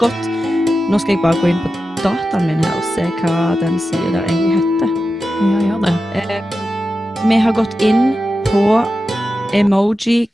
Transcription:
twelve-string acoustic guitar
Already playing: F#4
0.04 A2 E4
0.44 C#4
0.67 E4
1.09 C#4
1.32 G2 F#4
1.74 F#2
1.97 E2 G4
2.39 A3
2.63 A4
3.04 E4
3.27 F#4
3.67 E4
3.93 E2 E4
4.28 E4
4.57 A3
4.96 A3
5.21 E2 B4
5.60 F#2
5.86 G2 A4
6.24 A3
6.52 A4
7.16 G4
7.55 A3
7.79 G2 G4
8.46 A4
8.85 A3
9.09 B2 B4
9.49 C#3

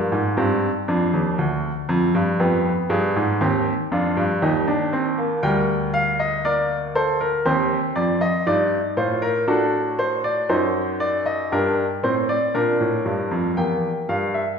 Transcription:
grand piano
Already playing: G2 A#3 F4
0.12 G#2
0.37 G2 C4
0.88 F2 D4
1.14 D#2
1.38 D2
1.89 F2
2.15 G2
2.40 F2 B3 G4
2.90 G2 G#4
3.16 G#2
3.41 D#2 C4 G4
3.92 F2 D4 F4
4.17 G2
4.42 D#2 D#4 G4
4.67 D4
4.93 C4
5.18 A#3
5.43 D2 G3 A#4 G5
5.94 F5
6.19 D#5
6.45 A#3 A#4 D5
6.95 A4 C5
7.21 A#4
7.46 D#2 C4 G4 C5
7.96 F2 D5
8.21 D#5
8.47 G2 D#4 D5
8.97 A2 F4 C5
9.22 A#4
9.48 D4 F#4 A4
9.99 C5
10.24 D5
10.49 F#2 D#4 C5
11.00 D5
11.26 D#5
11.52 G2 D4 G4 A#4
12.03 A2 C4 C5
12.29 D5
12.55 A#2 D4 A#4
12.80 A2
13.05 G2
13.31 F2
13.57 E2 A#3 G4 G5
14.09 G2 F5
14.34 E5

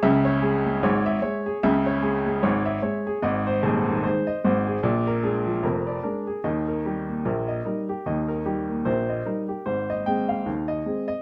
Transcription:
upright piano
0.03 C#2 C#3 E5
0.25 C#5
0.42 G#3 G#4
0.66 G#3
0.83 G#1 G#2 C#5
1.06 E5
1.22 G#3 C#5
1.46 G#4
1.63 C#2 C#3 E5
1.86 C#5
2.03 G#3 G#4
2.26 G#3
2.43 G#1 G#2 C#5
2.66 E5
2.82 G#3 C#5
3.07 G#4
3.22 G#1 G#2 D#5
3.47 C5
3.63 D#1 D#2 G#4
3.87 D#3
4.03 G#3 D#4 C5
4.27 D#5
4.44 G#1 G#2 C5
4.67 G#4
4.83 A#1 A#2 D5
5.07 A#4
5.23 G#3 D4 G#4
5.47 F3
5.63 F1 F2 A#4
5.87 D5
6.03 G#3 D4 A#4
6.27 G#4
6.44 D#2 D#3 D#5
6.68 A#4
6.85 G3 D#4 G4
7.08 A#3
7.25 A#1 A#2 A#4
7.48 D#5
7.65 G3 D#4 A#4
7.89 G4
8.06 D#2 D#3 D#5
8.28 A#4
8.46 G3 D#4 G4
8.69 A#3
8.85 A#1 A#2 A#4 C5
9.10 D#5
9.25 G3 D#4 A#4
9.48 G4
9.66 G#1 G#2 C5
9.90 D#5
10.06 G#3 C4 G#4 G5
10.29 F5
10.46 D#2 D#3
10.68 D#5
10.86 G#3 C4 G#4
11.08 D#5

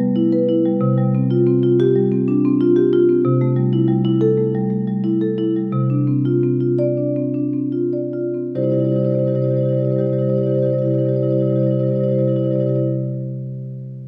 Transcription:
marimba
Already playing: C3
0.00 G3
0.16 E4
0.32 B4
0.49 E4
0.65 G3
0.81 C3
0.98 G3
1.15 C4
1.31 F4
1.47 C4
1.63 F4
1.80 G4
1.96 G3
2.12 C4
2.28 D4
2.45 C4
2.61 F4
2.76 G4
2.93 F4
3.09 C4
3.25 C3
3.41 A3
3.56 G3
3.73 E4
3.88 G3
4.05 E4
4.21 A4
4.38 A3
4.55 G3
4.70 A3
4.87 G3
5.04 E4
5.21 A4
5.38 E4
5.56 G3
5.72 C3
5.90 D4
6.07 C4
6.25 F4
6.44 C4
6.61 F4
6.79 D5
6.97 D4
7.16 C4
7.34 D4
7.53 C4
7.72 F4
7.93 D5
8.13 F4
8.34 C4
8.55 C3 G3 E4 G4 C5 D5
8.62 C3 G3 E4 G4 C5 D5
8.70 G3 E4 G4 C5 D5
8.74 C3 C5 D5
8.79 G3 E4 G4
8.85 C3 G4 C5 D5
8.89 G3 E4 C5 D5
8.95 C3 E4 G4 C5
9.00 G3 G4 D5
9.05 C3 E4 C5 D5
9.10 G3 E4 G4 C5 D5
9.15 C3 G3 G4
9.19 E4 C5 D5
9.25 C3 G3 E4 G4 C5 D5
9.34 C3 G3 E4 G4 C5 D5
9.42 C3 E4 G4 C5 D5
9.46 G3 C5 D5
9.50 C3 E4 G4
9.55 G3 G4 C5 D5
9.61 C3 G3 E4 C5 D5
9.65 E4 G4
9.70 C3 G3 C5 D5
9.75 E4 G4 C5
9.79 C3 G3 G4 D5
9.85 G3 E4 C5 D5
9.90 C3 E4 G4 C5 D5
9.96 G3 G4 C5 D5
10.01 C3 E4
10.05 G3 G4 C5 D5
10.10 C3 G3 E4 G4 C5
10.14 D5
10.19 C3 G3 E4 G4 C5 D5
10.26 C3 G3 E4 G4 C5 D5
10.34 C3 G3 E4 G4 C5 D5
10.42 E4 C5 D5
10.46 C3 G3 G4 C5
10.51 E4 G4 D5
10.55 C3 G3 E4 C5 D5
10.62 C3 G3 E4 G4 C5 D5
10.70 C3 G3 E4 G4 C5 D5
10.78 G3 E4 G4 C5 D5
10.85 C3 G4 C5 D5
10.90 G3 E4 G4 C5
10.94 C3 G3 D5
10.99 E4 G4 C5 D5
11.05 C3 G3 E4 G4 C5
11.09 D5
11.13 C3 G3 E4 G4 C5 D5
11.21 C3 G3 E4 G4 C5 D5
11.28 G3 E4 G4 C5 D5
11.33 C3 C5
11.38 G3 E4 G4 D5
11.42 C3 C5 D5
11.48 G3 E4 G4 C5
11.52 C3 E4 G4 D5
11.57 G3 C5 D5
11.62 C3 E4 G4 C5
11.67 G3 D5
11.71 C3 G3 E4 G4 C5 D5
11.79 C3 E4 G4 C5 D5
11.83 G3 E4 C5
11.88 C3 G4 D5
11.92 G3 E4 C5 D5
11.96 C3 G4
12.01 G3 E4 G4 C5 D5
12.08 C3 G3 G4 C5 D5
12.12 E4 C5
12.19 C3 G3 E4 G4 C5 D5
12.25 C3 G3 E4 G4 D5
12.30 C5 D5
12.36 C3 G3 E4 G4 C5 D5
12.43 C3 G3 E4 G4 C5 D5
12.51 G3 E4 G4 C5 D5
12.56 C3 G3 C5
12.60 E4 G4 D5
12.67 C3 G3 E4 G4 C5 D5
12.74 C3 G3 E4 C5 D5

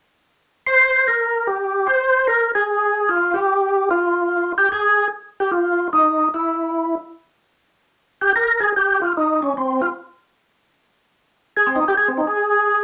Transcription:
tonewheel organ
0.67 C5
1.08 A#4
1.47 G4
1.87 C5
2.27 A#4
2.55 G#4
3.09 F4
3.34 G4
3.91 F4
4.58 G4
4.72 G#4
5.40 G4
5.51 F4
5.93 D#4
6.34 E4
8.21 G4
8.36 A#4
8.60 G#4
8.76 G4
9.02 F4
9.17 D#4
9.42 C#4
9.57 C4
9.82 F4
11.57 G#4
11.66 C4
11.76 D#4
11.88 G4
11.97 G#4
12.08 C4
12.17 D#4
12.27 G#4

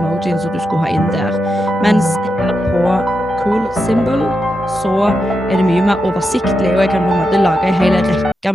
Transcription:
grand piano
Already playing: G2 B4 D5 G5 B5
0.04 D5
0.18 G5
0.32 B4
0.46 D5
0.58 G5
0.70 B5
0.86 G5
0.97 G2 D5
1.08 B4
1.22 D5
1.34 B4
1.46 G5
1.58 B4
1.67 B5
1.80 B4
1.91 G5
2.05 B4
2.15 B5
2.27 B4
2.38 B1 D5
2.50 B4
2.63 D5
2.75 B4
2.85 G5
2.98 B4
3.07 B5
3.19 B4
3.29 G5
3.41 B4
3.52 B5
3.65 B4
3.76 A1 E5
3.86 C5
3.98 E5
4.08 C5
4.20 G5
4.31 C5
4.42 C6
4.52 C5
4.63 G5
4.76 C5
4.85 C6
4.96 C5
5.07 C2 E5
5.20 A4
5.30 E5
5.42 A4
5.54 A5
5.66 A4
5.76 A5
5.88 A4
5.98 A5
6.08 A4
6.22 A5
6.32 A4
6.44 C2 D#5
6.56 A4
6.66 D#5
6.77 A4
6.88 G5
7.00 A4
7.11 A5
7.23 A4
7.33 G5
7.44 A4
7.56 A5
7.68 A4
7.80 D2 D5
7.91 A4
8.02 D5
8.13 A4
8.25 F#5

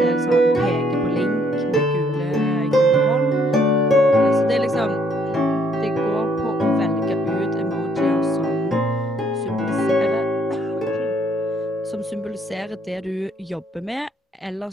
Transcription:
steel-string acoustic guitar
Already playing: E3 B3 D4 B4
0.31 B4
0.55 B2 G#4
0.92 D4
1.16 B3
1.53 D4
1.74 D3 A4
2.14 D4
2.34 A3 A4
2.71 D4 C5
2.93 D3 D4
3.32 F#4
3.53 A3 D5
3.91 C#5
4.13 A2 E3 C#4 G4
4.51 G4
4.73 E3 G4
5.11 G4
5.34 E3 C#4
5.73 G4
5.96 E3
6.38 G4
6.60 A2 C#4
7.02 G4
7.27 E3 G4
7.71 G4
7.96 E3 C#4
8.43 G4
8.71 A#2 C4
9.19 G#4
9.48 A2
9.58 E3
9.68 C#4
9.78 G4
9.89 C#5
10.81 A4
10.87 C#5

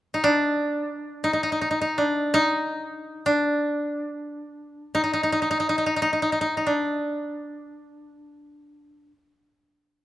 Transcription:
koto
0.14 D#4
0.24 D4
1.24 D#4
1.33 D#4
1.43 D#4
1.52 D#4
1.61 D#4
1.71 D#4
1.81 D#4
1.98 D4
2.34 D#4
3.26 D4
4.95 D#4
5.04 D#4
5.13 D#4
5.23 D#4
5.32 D#4
5.42 D#4
5.51 D#4
5.60 D#4
5.69 D#4
5.78 D#4
5.86 D#4
5.96 D#4
6.02 D#4
6.13 D#4
6.22 D#4
6.32 D#4
6.41 D#4
6.57 D#4
6.66 D4

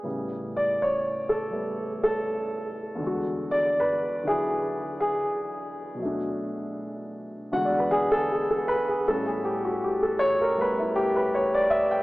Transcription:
grand piano
0.03 A2 C#3 G3 B3
0.57 D5
0.82 C#5
1.29 A4
1.50 G3 A3 B3
2.04 A4
2.95 E2 D3
3.03 G#3
3.07 F#4
3.51 D5
3.80 B4
4.24 D3 F#3 E4 G#4
5.00 G#4
5.95 B2 F#3
6.02 A3 D4
7.52 E2 D3 G#3 F#4 F#5
7.65 D5
7.79 B4
7.91 G#4
8.12 A4
8.32 G#4
8.51 A4
8.68 B4
8.89 G#4
9.08 A2 G3 B3 C#4 A4
9.26 G#4
9.45 G4
9.65 F#4
9.84 G4
10.03 A4
10.19 C#5
10.41 A#4
10.56 G3 A3 B3
10.61 B4
10.79 E4
10.96 G4
11.16 B4
11.35 C#5
11.54 D5
11.70 E5
11.91 G5

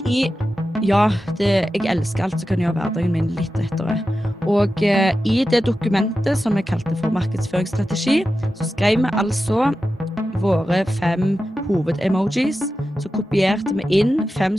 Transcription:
analog synth bass
0.05 A2
0.23 E3
0.40 A2
0.58 E3
0.75 A3
0.93 A2
1.10 A2
1.28 E3
1.45 A2
1.63 E3
1.80 A3
1.97 A2
2.15 A2
2.32 E3
2.50 A2
2.67 E3
2.85 A3
3.02 A2
3.19 A2
3.37 E3
3.55 A2
3.72 E3
3.89 A3
4.07 A2
4.24 A2
4.42 E3
4.59 A2
4.77 E3
4.94 A3
5.12 A2
5.29 A2
5.46 E3
5.64 A2
5.81 E3
5.99 A3
6.16 A2
6.33 A2
6.51 E3
6.68 A2
6.86 E3
7.03 A3
7.21 A2
7.38 A2
7.55 E3
7.73 A2
7.90 E3
8.08 A3
8.25 A2
8.43 A2
8.60 E3
8.78 A2
8.95 E3
9.12 A3
9.30 A2
9.47 A2
9.65 E3
9.82 A2
10.00 E3
10.17 A3
10.35 A2
10.52 A2
10.69 E3
10.87 A2
11.04 E3
11.22 D3
11.39 A3
11.57 D4
11.74 D3
11.91 D3
12.09 A3
12.26 D3
12.44 A3
12.61 D4
12.79 D3
12.96 D3
13.14 A3
13.31 D3
13.49 A3
13.66 D4
13.83 D3
14.01 D3
14.18 A3
14.36 D3

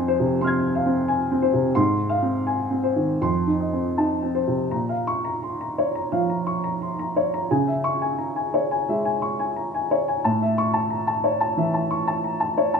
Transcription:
upright piano
Already playing: F2 F5 G#5 C6
0.00 C4
0.08 C5
0.20 C3
0.41 C4 C6 F6
0.47 G#6
0.75 F5
0.86 C4
1.08 G#5
1.31 C4
1.42 C5
1.53 C3
1.75 G#2 C6
2.09 F5
2.22 C4
2.47 G#5
2.71 C4
2.83 C5
2.96 D#3
3.22 F2 C6
3.47 D#4
3.60 D#5
3.73 C4
3.98 D#4 A5
4.23 C4
4.35 C5
4.47 C3
4.71 A#2 A#5
4.89 F5
5.07 C#6
5.25 A#5
5.43 C6
5.61 A#5
5.78 C#5
5.95 A#5
6.12 F3 F5
6.30 A#5
6.47 C#6
6.64 A#5
6.82 C6
6.99 A#5
7.16 C#5
7.34 A#5
7.51 C#3 G#5
7.68 E5
7.84 C#6
8.02 G#5
8.18 A#5
8.36 G#5
8.54 C#5
8.71 G#5
8.89 G#3 E5
9.05 G#5
9.22 C#6
9.40 G#5
9.56 A#5
9.74 G#5
9.91 C#5
10.08 G#5
10.25 A2 A5
10.42 E5
10.58 C#6
10.74 A5
10.90 A#5
11.07 A5
11.24 C#5
11.41 A5
11.57 E3 E5
11.74 A5
11.91 C#6
12.08 A5
12.24 A#5
12.40 A5
12.58 C#5
12.74 A5

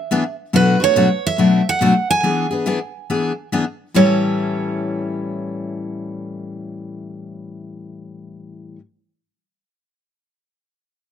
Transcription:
steel-string acoustic guitar
Already playing: E5
0.11 E3 B3 D4 G#4
0.53 B2 F#3 A3 D4 F#4 B4
0.80 A3 D4 F#4 C#5
0.96 B2 F#3 A3 D4 F#4
1.27 E5
1.38 B2 F#3 A3 D4 F#4
1.69 F#5
1.81 B2 F#3 A3 D4 F#4
2.11 G#5
2.23 E3 B3 D4 G#4
2.51 B3 D4 G#4
2.66 E3 B3 D4 G#4
3.10 E3 B3 D4 G#4
3.52 E3 B3 D4 G#4
3.94 A2 E3 G3 C#4 E4 A4 C#5

